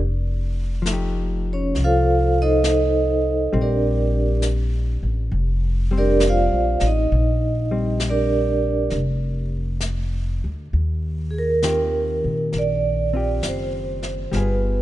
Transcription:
Already playing: F1
0.82 F3, snare, hi-hat pedal
0.87 A3 D#4
0.93 G4
1.53 C#4 C#5
1.75 C2, brush sweep, snare
1.84 F4 A4 C5 F5
2.42 D#4 A4 C5 D#5
2.64 snare, hi-hat pedal
3.52 A#1 G3 C4, brush sweep
3.61 D4 G4 A#4 D5
4.42 snare, hi-hat pedal
5.03 A1
5.31 F1, brush sweep
5.91 G3 C4
5.98 D4 G4 A#4 D5
6.20 snare, hi-hat pedal
6.29 F4 C5 D5 F5
6.52 A#1
6.80 A1, snare
6.87 D#4 D#5
7.09 A#1, brush sweep
7.71 G3 C4
8.00 snare, hi-hat pedal
8.10 D4 G4 A#4 D5
8.90 F1, brush sweep, snare
9.81 snare, hi-hat pedal
10.44 D2
10.73 D#2, brush sweep
11.31 G#4
11.38 A#4
11.63 D#3 C4 F4 G4, snare, hi-hat pedal
12.24 A#2
12.53 A#1, brush sweep, snare
12.58 D5
13.13 C4 F4 G4
13.43 F#1, snare, hi-hat pedal
13.48 C5
14.03 snare
14.32 G1 G3 B3 F4, brush sweep, snare
14.37 G#4 B4

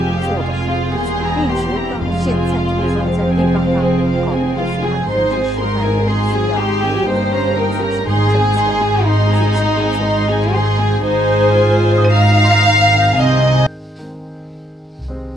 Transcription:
Already playing: F1 F2 G#3 F4 G4 G#5
0.14 C4 G#4 F5
0.38 F4
0.42 G#3 F4 G#5
0.69 C4 G#4 F5
0.94 E1 E2 A#3 G4 G#4 C6
1.22 C4 E4 A#5
1.48 A#3 G4 C6
1.76 C4 E4 A#5
2.01 F1 F2 G#3 F4 F5
2.26 C4 G#4 G#5
2.52 G#3 F4 F5
2.79 C4 G#4 G#5
3.04 G#3 C4 F4 F5
3.31 C4 G#4 G#5
3.56 G#3 F4 F5
3.82 C4 G#4 G#5
4.07 G#3 F4 F5
4.32 C4 G#4 G#5
4.56 F4 F5
4.60 G#3 F4
4.81 C4 G#4 G#5
4.86 G#4
5.08 G#1 G#2 G#3 D#4 C5 C6
5.33 C4 G#4 G#5
5.58 G#3 D#4 A#4 C6
5.82 G#4 G#5
5.86 C4
6.07 G#3 D#4 G#4 C6
6.32 C4 G#4 G#5
6.57 G#3 D#4 G4 C6
6.83 C4 G#4 G#5
7.07 G1 G2 A#3 D#4 C5 G5
7.33 C#4 G4 A#5
7.56 A#3 D#4 A#4 G5
7.82 C#4 G4 A#5
8.07 G#1 G#2 G#3 D#4 G#4 C6
8.30 C4 G#4 G#5
8.56 G#3 D#4 C6
8.81 C4 G#4 G#5
9.05 G#3 D#4 C6
9.30 C4 G#4 G#5
9.56 G#3 D#4 C6
9.79 C4 G#4 G#5
10.04 G#3 D#4 C6
10.29 C4 G#4 G#5
10.54 G#3 D#4 G#4 C6
10.78 C4 G#4 G#5
11.03 G#1 G#2 D#4 G#4 C5 G#5
11.57 F4
12.12 D#4 F5 A#5
13.15 C2 C3 C4 D#4 D#5 G#5

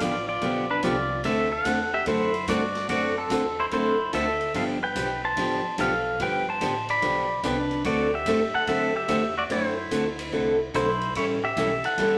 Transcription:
0.00 A1 D3 F3 B3 D4 F4 G4 D5, kick, hi-hat pedal, ride
0.29 F4 D5
0.41 B1 D3 F3 B3 D4 G4, kick, ride
0.71 D4 B4
0.83 C2 D3 F3 B3 D4 F4 G4 D5, kick, hi-hat pedal, ride
1.24 D2 D3 A3 C4 F#4 A4 E5, kick, ride
1.52 A4 F#5
1.65 E2 D3 A3 C4 F#4 A4, kick, hi-hat pedal, ride
1.94 G4 E5
2.06 F#2 D3 A3 C4 E4 F#4 A4 C5, kick, ride
2.34 ride
2.47 G2 D3 A3 C4 F#4 A4 D5, kick, hi-hat pedal, ride
2.75 snare, ride
2.89 F#2 D3 A3 C4 F#4 A4 D5, kick, ride
3.18 C4 A4
3.30 E2 D3 A3 C4 F#4 A4, kick, hi-hat pedal, ride
3.60 E4 C5
3.71 F#2 D3 A3 C4 E4 F#4 A4 C5, kick, ride
4.13 D2 D3 A3 C4 F#4 A4 E5, kick, hi-hat pedal, ride
4.41 ride
4.54 G1 D3 F3 B3 D4 G4 A4 F5, kick, ride
4.83 B4 G5
4.95 B1 D3 F3 B3 D4 G4, kick, hi-hat pedal, ride
5.25 C5 A5
5.37 A1 D3 F3 B3 D4 G4, kick, ride
5.64 muted upright bass stroke
5.78 B1 D3 F3 B3 D4 G4 A4 F5, kick, hi-hat pedal, ride
6.19 G1 D3 F3 B3 D4 G4 B4 G5, kick, ride
6.49 C5 A5
6.61 A1 D3 F3 B3 D4 G4, kick, hi-hat pedal, ride
6.89 D5 B5, ride
7.02 B1 D3 F3 B3 D4 G4, kick, ride
7.43 C2 D3 F3 B3 D4 G4 B4, kick, hi-hat pedal, ride
7.71 ride
7.84 D2 D3 A3 C4 F#4 A4 D5, kick, ride
8.14 G4 E5
8.26 G2 D3 A3 C4 F#4 A4, kick, hi-hat pedal, ride
8.54 A4 F#5, muted upright bass stroke
8.67 F#2 D3 A3 C4 F#4 A4 E5, kick, ride
8.96 G4 E5
9.08 E2 D3 A3 C4 F#4 A4, kick, hi-hat pedal, ride
9.38 F#4 D5
9.50 F#2 D3 A3 C4 E4 F#4 A4 C5, kick, ride
9.91 D2 D3 A3 C4 F#4 A4, kick, hi-hat pedal, ride
10.19 ride
10.32 C2 D3 A3 C4 F#4 A4, kick
10.74 B1 D3 A3 C4 E4 F#4 A4 C5, kick, hi-hat pedal, ride
11.01 ride
11.15 A1 E3 G3 C#4 E4 A4 C#5, kick, ride
11.44 G4 E5
11.56 B1 E3 G3 C#4 E4 A4, kick, hi-hat pedal, ride
11.84 A4 F#5, muted upright bass stroke, ride
11.98 G1 E3 G3 C#4 E4 A4, kick, ride

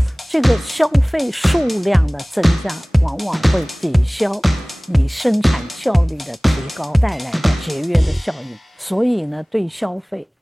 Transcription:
0.08 closed hi-hat
0.19 open hi-hat
0.33 closed hi-hat
0.44 kick, snare, closed hi-hat
0.58 closed hi-hat
0.70 open hi-hat
0.83 closed hi-hat
0.94 kick, closed hi-hat
1.08 closed hi-hat
1.20 open hi-hat
1.34 closed hi-hat
1.45 kick, snare, closed hi-hat
1.58 closed hi-hat
1.70 open hi-hat
1.83 closed hi-hat
1.94 kick, closed hi-hat
2.08 closed hi-hat
2.20 open hi-hat
2.33 closed hi-hat
2.44 kick, snare, closed hi-hat
2.58 closed hi-hat
2.70 open hi-hat
2.83 closed hi-hat
2.95 kick, closed hi-hat
3.08 closed hi-hat
3.19 open hi-hat
3.33 snare, closed hi-hat
3.44 kick, snare, closed hi-hat
3.58 closed hi-hat
3.69 open hi-hat
3.83 closed hi-hat
3.94 kick, closed hi-hat
4.08 closed hi-hat
4.20 open hi-hat
4.33 closed hi-hat
4.45 kick, snare, closed hi-hat
4.58 closed hi-hat
4.69 open hi-hat
4.84 closed hi-hat
4.95 kick, closed hi-hat
5.09 closed hi-hat
5.20 open hi-hat
5.34 closed hi-hat
5.45 kick, snare, closed hi-hat
5.59 closed hi-hat
5.70 open hi-hat
5.84 closed hi-hat
5.95 kick, closed hi-hat
6.09 closed hi-hat
6.20 open hi-hat
6.34 closed hi-hat
6.45 kick, snare, closed hi-hat
6.59 closed hi-hat
6.70 open hi-hat
6.84 closed hi-hat
6.95 kick, closed hi-hat
7.09 closed hi-hat
7.20 open hi-hat
7.34 snare, closed hi-hat
7.45 kick, snare, closed hi-hat
7.59 closed hi-hat
7.70 open hi-hat
7.84 closed hi-hat
7.95 E1, kick, crash

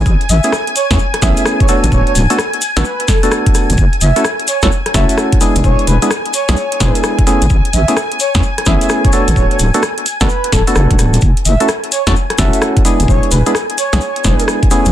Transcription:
Already playing: G#5
0.06 A1, kick, shaker
0.21 closed hi-hat
0.29 A1 E5, closed hi-hat, shaker
0.43 A3 B3 C#4 E4 G#4, closed hi-hat, shaker
0.52 cross-stick, shaker
0.67 closed hi-hat
0.76 C#5, closed hi-hat, shaker
0.91 E2 A3 B3 C#4 E4 G#4 C#5, kick, snare, closed hi-hat, shaker
0.99 shaker
1.14 cross-stick, closed hi-hat
1.22 A1 A3 B3 C#4 E4 G#4 E5, kick, snare, closed hi-hat, shaker
1.37 E5, closed hi-hat, shaker
1.45 cross-stick, shaker
1.60 C#5, kick, closed hi-hat
1.68 A3 B3 D4 F#4 A4 C#5, closed hi-hat, shaker
1.83 A1, closed hi-hat, shaker
1.92 D1 C#5, kick, shaker
2.07 C#5, closed hi-hat
2.15 D1, closed hi-hat, shaker
2.30 A3 B3 D4 F#4 A4, closed hi-hat, shaker
2.39 cross-stick, shaker
2.54 closed hi-hat
2.61 closed hi-hat, shaker
2.77 A1 A3 B3 D4 F#4 A4 B4, snare, closed hi-hat, shaker
2.85 shaker
3.00 closed hi-hat
3.08 A4, kick, snare, closed hi-hat, shaker
3.23 A3 B3 D4 F#4 A4, closed hi-hat, shaker
3.32 cross-stick, shaker
3.46 kick, closed hi-hat
3.55 cross-stick, closed hi-hat, shaker
3.70 F#1, closed hi-hat, shaker
3.77 F#1 G#5, kick, shaker
3.93 closed hi-hat
4.01 F#1 E5, closed hi-hat, shaker
4.16 A3 C#4 E4 F#4 A4, closed hi-hat, shaker
4.25 cross-stick, shaker
4.40 closed hi-hat
4.48 C#5, closed hi-hat, shaker
4.62 C#2 A3 C#4 E4 F#4 A4 C#5, kick, snare, closed hi-hat, shaker
4.72 shaker
4.86 cross-stick, closed hi-hat
4.94 F#1 A3 C#4 E4 F#4 A4 E5, kick, snare, closed hi-hat, shaker
5.09 E5, closed hi-hat, shaker
5.18 cross-stick, shaker
5.32 kick, closed hi-hat
5.41 G#3 B3 D4 E4 G#4, closed hi-hat, shaker
5.56 F#1, closed hi-hat, shaker
5.64 E1 C#5, kick, shaker
5.79 closed hi-hat
5.87 E1 B4, closed hi-hat, shaker
6.02 G#3 B3 D4 E4 G#4 B4, closed hi-hat, shaker
6.11 cross-stick, shaker
6.26 closed hi-hat
6.34 C#5, closed hi-hat, shaker
6.49 B1 G#3 B3 D4 E4 G#4, snare, closed hi-hat, shaker
6.57 shaker
6.72 closed hi-hat
6.80 E1 G#3 B3 D4 E4 G#4, kick, snare, closed hi-hat, shaker
6.95 closed hi-hat, shaker
7.03 cross-stick, shaker
7.19 kick, closed hi-hat
7.27 A3 B3 C#4 E4 G#4, closed hi-hat, shaker
7.42 A1, closed hi-hat, shaker
7.50 A1, kick, shaker
7.65 closed hi-hat
7.73 A1 E5, closed hi-hat, shaker
7.88 A3 B3 C#4 E4 G#4, closed hi-hat, shaker
7.97 cross-stick, shaker
8.12 closed hi-hat
8.20 C#5, closed hi-hat, shaker
8.35 E2 A3 B3 C#4 E4 G#4 C#5, kick, snare, closed hi-hat, shaker
8.43 shaker
8.58 cross-stick, closed hi-hat
8.66 A1 A3 B3 C#4 E4 G#4 E5, kick, snare, closed hi-hat, shaker
8.81 E5, closed hi-hat, shaker
8.89 cross-stick, shaker
9.04 C#5, kick, closed hi-hat
9.13 A3 B3 D4 F#4 A4 C#5, closed hi-hat, shaker
9.28 A1, closed hi-hat, shaker
9.36 D1 C#5, kick, shaker
9.51 C#5, closed hi-hat
9.59 D1, closed hi-hat, shaker
9.74 A3 B3 D4 F#4 A4, closed hi-hat, shaker
9.83 cross-stick, shaker
9.98 closed hi-hat
10.06 closed hi-hat, shaker
10.21 A1 A3 B3 D4 F#4 A4 B4, kick, snare, closed hi-hat, shaker
10.29 shaker
10.44 closed hi-hat
10.52 D1 A4, kick, snare, closed hi-hat, shaker
10.67 A3 B3 D4 F#4 A4, closed hi-hat, shaker
10.75 F#1, cross-stick, shaker
10.91 F#1, kick, closed hi-hat
10.99 D1, cross-stick, closed hi-hat, shaker
11.14 closed hi-hat, shaker
11.21 F#1 G#5, kick, shaker
11.37 closed hi-hat
11.45 F#1 E5, closed hi-hat, shaker
11.60 A3 C#4 E4 F#4 A4, closed hi-hat, shaker
11.68 cross-stick, shaker
11.84 closed hi-hat
11.92 C#5, closed hi-hat, shaker
12.07 C#2 A3 C#4 E4 F#4 A4 C#5, kick, snare, closed hi-hat, shaker
12.16 shaker
12.30 cross-stick, closed hi-hat
12.38 F#1 A3 C#4 E4 F#4 A4 E5, kick, snare, closed hi-hat, shaker
12.53 E5, closed hi-hat, shaker
12.62 cross-stick, shaker
12.77 kick, closed hi-hat
12.85 G#3 B3 D4 E4 G#4, closed hi-hat, shaker
13.00 F#1, closed hi-hat, shaker
13.08 E1 C#5, kick, shaker
13.23 closed hi-hat
13.31 E1 B4, closed hi-hat, shaker
13.46 G#3 B3 D4 E4 G#4 B4, closed hi-hat, shaker
13.55 cross-stick, shaker
13.70 closed hi-hat
13.78 C#5, closed hi-hat, shaker
13.93 B1 G#3 B3 D4 E4 G#4, snare, closed hi-hat, shaker
14.01 shaker
14.16 closed hi-hat
14.24 E1 G#3 B3 D4 E4 G#4, kick, snare, closed hi-hat, shaker
14.39 closed hi-hat, shaker
14.48 cross-stick, shaker
14.63 kick, closed hi-hat
14.71 A3 B3 C#4 E4 G#4, closed hi-hat, shaker
14.86 A1, closed hi-hat, shaker

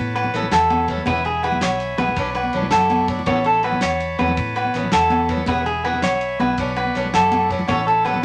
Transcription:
Already playing: A2 B4 C#5 A5 B5
0.16 B4, ride, low agogo
0.24 high conga
0.34 A1 E3 B3 C#4 A4, snare, ride
0.42 low conga
0.52 E2 A4, snare, ride, low agogo
0.70 ride, high conga, low agogo
0.79 low conga
0.88 E3 B3 C#4 A4, kick, ride
0.97 low conga
1.06 E1 B3 E4 G#4 B4 G#5, kick, ride, high conga, low agogo
1.10 E5
1.25 G#4, ride
1.43 E4 G#4 B4, ride, low agogo
1.52 high conga, low conga
1.61 B1 C#5, snare, ride, low agogo
1.80 ride
1.98 A#1 B3 E4 G#4 B4, ride, high conga, low agogo
2.08 low conga
2.16 B1 F#3 C#4 D4 D5 C#6, kick, ride
2.27 low conga
2.35 B4, ride, low agogo
2.44 high conga
2.53 B1 F#3 C#4 D4, ride
2.62 low conga
2.71 F#2 A4, snare, ride, low agogo
2.81 low conga
2.90 ride, high conga, low agogo
3.08 F#3 D4, kick, ride, low conga
3.19 low conga
3.26 A1 E3 B3 C#4 A4 C#5 A5 B5, kick, ride, high conga, low agogo
3.44 A4, ride
3.63 E3 B3 C#4 B4, ride, low agogo
3.68 A4
3.72 high conga, low conga
3.81 E2 C#5, snare, ride, low agogo
4.00 ride
4.19 E2 E3 B3 C#4 A4 B4, ride, high conga, low agogo
4.28 low conga
4.37 A2, kick, ride, low conga
4.56 B4, ride, low agogo
4.64 high conga
4.74 A1 E3 B3 C#4, snare, ride
4.84 low conga
4.92 E2 A4, snare, ride, low agogo
5.10 ride, high conga, low agogo
5.19 low conga
5.29 E3 B3 C#4 A4, kick, ride
5.37 low conga
5.46 E1 B3 G#4 B4 E5 G#5, muted steel-string acoustic guitar stroke, kick, ride, high conga, low agogo
5.66 G#4, ride
5.84 B3 E4 G#4 B4, ride, low agogo
5.93 high conga
6.02 B1 C#5, snare, ride, low agogo
6.21 ride
6.40 B1 E4 G#4 B4, ride, high conga, low agogo
6.57 B1 C#4 D4 D5 C#6, muted steel-string acoustic guitar stroke, kick, ride, low conga
6.76 B4, ride, low agogo
6.85 high conga
6.95 B1 F#3 C#4 D4, snare, ride
7.05 low conga
7.14 F#2 A4, snare, ride, low agogo
7.32 ride, high conga, low agogo
7.42 low conga
7.49 F#3 C#4 D4, kick, ride
7.59 low conga
7.68 A1 E3 B3 C#4 A4 C#5 A5, kick, ride, high conga, low agogo
7.87 A4, ride
8.04 B3 C#4 A4 B4, muted steel-string acoustic guitar stroke, ride, low agogo
8.14 high conga, low conga

